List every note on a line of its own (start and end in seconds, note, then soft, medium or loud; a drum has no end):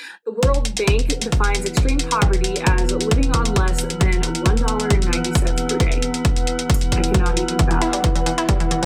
0.43 8.85 E3 medium
0.43 8.85 B3 medium
0.43 8.85 E4 medium
0.43 kick loud
0.43 closed hi-hat medium
0.54 closed hi-hat soft
0.64 8.85 F#5 medium
0.64 closed hi-hat medium
0.77 closed hi-hat medium
0.82 8.85 B4 medium
0.87 kick loud
0.87 closed hi-hat medium
0.99 closed hi-hat medium
1.10 closed hi-hat medium
1.21 closed hi-hat medium
1.32 kick loud
1.32 closed hi-hat medium
1.44 closed hi-hat medium
1.55 closed hi-hat medium
1.66 closed hi-hat medium
1.72 8.85 E6 medium
1.77 kick loud
1.77 closed hi-hat loud
1.89 closed hi-hat medium
1.99 closed hi-hat medium
2.11 closed hi-hat medium
2.22 kick loud
2.22 closed hi-hat medium
2.33 closed hi-hat medium
2.44 closed hi-hat medium
2.56 closed hi-hat medium
2.67 kick loud
2.67 closed hi-hat medium
2.78 closed hi-hat medium
2.89 closed hi-hat medium
3.01 closed hi-hat medium
3.11 kick loud
3.11 closed hi-hat medium
3.23 closed hi-hat medium
3.34 kick medium
3.34 closed hi-hat medium
3.45 closed hi-hat medium
3.56 kick loud
3.56 closed hi-hat loud
3.68 closed hi-hat medium
3.78 closed hi-hat medium
3.90 closed hi-hat medium
4.01 kick loud
4.01 closed hi-hat medium
4.13 closed hi-hat medium
4.23 closed hi-hat medium
4.35 closed hi-hat medium
4.46 kick loud
4.46 closed hi-hat medium
4.57 closed hi-hat medium
4.68 closed hi-hat medium
4.80 closed hi-hat soft
4.90 kick loud
4.90 closed hi-hat medium
5.02 closed hi-hat medium
5.13 closed hi-hat medium
5.24 closed hi-hat soft
5.35 kick loud
5.35 closed hi-hat medium
5.47 closed hi-hat soft
5.58 closed hi-hat medium
5.69 closed hi-hat medium
5.80 kick loud
5.80 closed hi-hat medium
5.92 closed hi-hat soft
6.02 closed hi-hat medium
6.14 closed hi-hat medium
6.25 kick loud
6.25 closed hi-hat medium
6.36 closed hi-hat medium
6.47 closed hi-hat medium
6.59 closed hi-hat soft
6.70 kick loud
6.70 closed hi-hat medium
6.81 closed hi-hat medium
6.92 kick medium
6.92 closed hi-hat medium
7.04 closed hi-hat medium
7.14 kick loud
7.14 closed hi-hat medium
7.26 closed hi-hat soft
7.37 closed hi-hat medium
7.48 closed hi-hat medium
7.59 7.63 E3 medium
7.59 kick loud
7.59 closed hi-hat medium
7.71 7.77 E3 medium
7.71 closed hi-hat soft
7.82 7.86 E4 loud
7.82 closed hi-hat medium
7.93 8.03 G3 medium
7.93 closed hi-hat medium
8.04 8.11 E3 medium
8.04 kick loud
8.04 closed hi-hat medium
8.15 8.20 E3 medium
8.15 closed hi-hat soft
8.26 8.33 E3 medium
8.26 closed hi-hat medium
8.38 8.42 E4 loud
8.38 closed hi-hat soft
8.49 8.59 G3 medium
8.49 kick loud
8.49 closed hi-hat medium
8.60 8.67 E3 medium
8.60 closed hi-hat soft
8.71 8.75 E3 medium
8.71 closed hi-hat medium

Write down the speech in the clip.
The World Bank defines extreme poverty as living on less than $1.90 per day. I cannot even fathom.